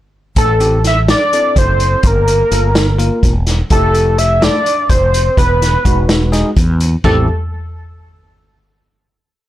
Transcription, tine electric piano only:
0.60 C4 E4 G4
1.33 C4 E4 A4
2.51 A#3 F4 A4
2.98 A#3 F4 A#4
3.71 A3 E4 G4
4.41 A3 E4 A4
5.85 G#3 D#4 F#4
6.32 G#3 D#4 G#4
7.05 C4 E4 G4

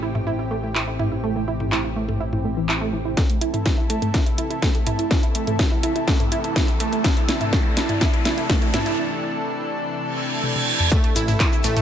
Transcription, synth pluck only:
0.03 E4
0.15 E4
0.27 E4
0.39 E4
0.51 A3
0.63 A3
0.75 E4
0.87 E4
0.99 E4
1.12 E4
1.24 A3
1.36 A3
1.48 E4
1.60 E4
1.72 E4
1.84 E4
1.96 A3
2.08 A3
2.20 E4
2.33 E4
2.45 A3
2.57 E3
2.69 E4
2.81 A3
2.93 E3
3.05 E4
3.17 A3
3.29 A3
3.41 E4
3.54 E4
3.65 E4
3.78 E4
3.90 A3
4.02 A3
4.14 E4
4.26 E4
4.38 E4
4.50 E4
4.62 A3
4.75 A3
4.87 E4
4.99 E4
5.11 E4
5.23 E4
5.35 A3
5.47 A3
5.59 E4
5.72 E4
5.83 E4
5.96 E4
6.08 A3
6.20 A3
6.32 E4
6.44 E4
6.56 E4
6.68 E4
6.80 A3
6.92 A3
7.04 E4
7.17 E4
7.29 E4
7.41 E4
7.53 A3
7.65 A3
7.77 E4
7.89 E4
8.01 E4
8.14 E4
8.25 E4
8.38 E4
8.50 A3
8.62 A3
8.74 E4
8.86 E4
10.92 A3
11.04 A3
11.16 E4
11.28 E4
11.40 E4
11.52 E4
11.64 A3
11.77 A3

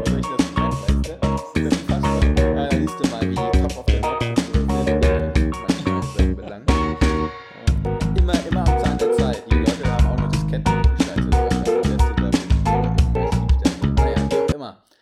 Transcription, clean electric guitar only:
0.06 muted clean electric guitar stroke
0.24 D#4 A#4 C#5
0.40 muted clean electric guitar stroke
0.56 D#4 A#4 C#5
0.72 muted clean electric guitar stroke
0.90 muted clean electric guitar stroke
1.05 muted clean electric guitar stroke
1.22 D#4 A#4 C#5
1.38 muted clean electric guitar stroke
1.55 muted clean electric guitar stroke
1.71 muted clean electric guitar stroke
1.88 muted clean electric guitar stroke
2.03 D#4 A#4 C#5
2.21 muted clean electric guitar stroke
2.36 F#4 A#4 C#5
2.54 muted clean electric guitar stroke
2.70 muted clean electric guitar stroke
2.87 F#4 A#4 C#5
3.21 muted clean electric guitar stroke
3.37 F#4 A#4 C#5
3.69 muted clean electric guitar stroke
3.87 muted clean electric guitar stroke
4.03 F#4 A#4 D#5
4.20 muted clean electric guitar stroke
4.36 muted clean electric guitar stroke
4.53 muted clean electric guitar stroke
4.68 F#4 A#4 C#5
4.86 F#4 A#4 C#5
5.01 F#4 A#4 C#5
5.35 muted clean electric guitar stroke
5.52 F#4 A#4 C#5
5.68 muted clean electric guitar stroke
5.86 F#4 A#4 C#5
6.01 muted clean electric guitar stroke
6.19 muted clean electric guitar stroke
6.68 F#4 A#4 C#5
7.01 F#4 A#4 C#5
7.68 muted clean electric guitar stroke
7.85 B3 F#4 A#4
8.02 muted clean electric guitar stroke
8.18 muted clean electric guitar stroke
8.52 muted clean electric guitar stroke
8.67 B3 F#4 A#4
8.85 muted clean electric guitar stroke
9.00 B3 F#4 A#4
9.33 muted clean electric guitar stroke
9.51 B3 F#4 B4
9.66 muted clean electric guitar stroke
9.83 B3 F#4 A#4
10.00 muted clean electric guitar stroke
10.17 muted clean electric guitar stroke
10.66 B3 F#4 A#4
11.17 muted clean electric guitar stroke
11.32 B3 F#4 A#4
11.66 B3 F#4 A#4
11.84 muted clean electric guitar stroke
11.99 B3 F#4 A#4
12.17 muted clean electric guitar stroke
12.32 muted clean electric guitar stroke
12.50 muted clean electric guitar stroke
12.65 B3 F#4 A#4
12.83 muted clean electric guitar stroke
12.97 muted clean electric guitar stroke
13.15 C#4 G#4 A#4
13.49 muted clean electric guitar stroke
13.82 muted clean electric guitar stroke
13.97 C#4 G#4 A#4
14.16 muted clean electric guitar stroke
14.31 C#4 G#4 A#4

